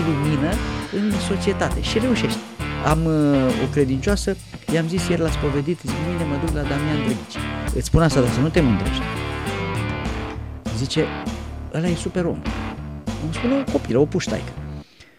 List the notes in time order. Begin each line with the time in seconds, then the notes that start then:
Already playing: G1 G2 G3
0.10 shaker
0.22 D1 D2 D3, shaker
0.38 shaker
0.52 D1 D2 D3, kick, crash, shaker
0.82 muted picked electric bass stroke, muted overdriven electric guitar stroke, shaker
0.97 shaker
1.10 F1 F2 F3, snare, open hi-hat, shaker
1.26 shaker
1.41 shaker
1.71 D1 D2, kick, open hi-hat, shaker
1.86 D1 D2 D3, shaker
2.02 shaker
2.15 A1 A2 A3
2.31 muted picked electric bass stroke, muted overdriven electric guitar stroke, snare, open hi-hat, shaker
2.46 shaker
2.59 D1 D2 D3, shaker
2.90 muted picked electric bass stroke, muted overdriven electric guitar stroke, kick, open hi-hat, shaker
3.21 shaker
3.34 C2 C3 C4, shaker
3.49 D1 D2 D3, snare, open hi-hat, shaker
3.64 D1 D2, shaker
3.78 D1 D2, shaker
4.08 kick, open hi-hat, shaker
4.24 shaker
4.39 shaker
4.54 muted picked electric bass stroke, muted overdriven electric guitar stroke
4.68 muted picked electric bass stroke, muted overdriven electric guitar stroke, snare, open hi-hat, shaker
4.84 shaker
4.97 F1 F2 F3, shaker
5.12 D1 D2
5.28 D1 D2 D3, kick, open hi-hat, shaker
5.58 muted picked electric bass stroke, muted overdriven electric guitar stroke
5.74 shaker
5.87 F1 F2 F3, snare, open hi-hat, shaker
6.03 shaker
6.19 shaker
6.47 D1 D2, kick, open hi-hat, shaker
6.63 D1 D2 D3, shaker
6.79 shaker
6.93 A1 A2 A3
7.07 muted overdriven electric guitar stroke, muted picked electric bass stroke, snare, open hi-hat, shaker
7.24 shaker
7.35 D1 D2 D3, shaker
7.67 muted overdriven electric guitar stroke, muted picked electric bass stroke, kick, open hi-hat, shaker
7.83 shaker
7.98 shaker
8.11 C2 C3 C4, shaker
8.25 D1 D2 D3, snare, open hi-hat, shaker
8.41 D1 D2
8.56 G1 G2 G3, kick, shaker
8.85 C2 C3 C4, kick, open hi-hat, shaker
9.01 A1 A2 A3, shaker
9.15 D1 D2 D3, shaker
9.32 shaker
9.45 G1 G2 G3, snare, shaker
9.60 high tom
9.75 D1 D2 D3, mid tom, shaker
9.89 floor tom
10.05 D1 D2 A2 D3, kick, snare, open hi-hat
10.36 D1
10.65 D1, snare, open hi-hat
10.96 D2 A2 D3
11.26 D1, snare, open hi-hat
11.86 D1, snare, open hi-hat
12.18 D2
12.45 F#1 D2 A2 D3, kick, snare, open hi-hat
12.77 D2
13.07 G1, snare, open hi-hat
13.35 D2 A2 D3
13.67 D1, snare, open hi-hat
13.98 A1
14.26 B1, snare, open hi-hat
14.57 D2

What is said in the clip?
lumină în societate și reușești. Am uh, o credincioasă, i-am zis ieri la spovedit, zic mâine mă duc la Damian Drăghici. Îți spun asta, dar să nu te mândrești. Zice, ăla e super om. Îmi spune o copilă, o puștaică.